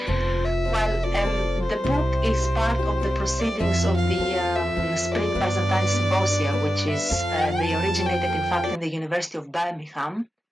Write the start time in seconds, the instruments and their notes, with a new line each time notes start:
0.07 upright bass F1, steel-string acoustic guitar F3 C4 F4 A4, fiddle C5
0.45 fiddle E5
0.65 steel-string acoustic guitar F3 C4 F4 A4
1.03 steel-string acoustic guitar C4 F4 A4, fiddle D5
1.23 steel-string acoustic guitar F3 C4 F4 A4
1.62 fiddle C5
1.84 upright bass C2, steel-string acoustic guitar C3 G3 C4 E4 G4
2.41 steel-string acoustic guitar G3 C4 E4 G4
2.79 steel-string acoustic guitar C4 E4 G4
3.00 steel-string acoustic guitar G3 C4 E4 G4
3.39 fiddle D5
3.59 upright bass F2, steel-string acoustic guitar F3 C4 F4 A4, fiddle E5
3.97 fiddle F5
4.18 upright bass E2, steel-string acoustic guitar F3 C4 F4 A4
4.55 steel-string acoustic guitar C4 F4 A4, fiddle E5
4.76 upright bass F2, steel-string acoustic guitar F3 C4 F4 A4
5.12 steel-string acoustic guitar C4 F4 A4, fiddle D5
5.35 steel-string acoustic guitar G2 D3 G3 B3 D4 B4, upright bass G2
5.92 steel-string acoustic guitar G3 B3 D4 B4
6.30 steel-string acoustic guitar G3 B3 D4 B4
6.51 steel-string acoustic guitar G3 B3 D4 B4
6.89 fiddle E5
7.10 upright bass F2, steel-string acoustic guitar F3 C4 F4 A4, fiddle F5
7.47 fiddle A5
7.68 steel-string acoustic guitar F3 C4 F4 A4
8.06 steel-string acoustic guitar C4 F4 A4, fiddle G5
8.26 steel-string acoustic guitar F3 C4 F4 A4
8.63 steel-string acoustic guitar C4 F4 A4, fiddle D5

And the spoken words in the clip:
Well, um, the book is part of the proceedings of the um, Spring Byzantine Symposia, which is uh, they originated, in fact, in the University of Birmingham,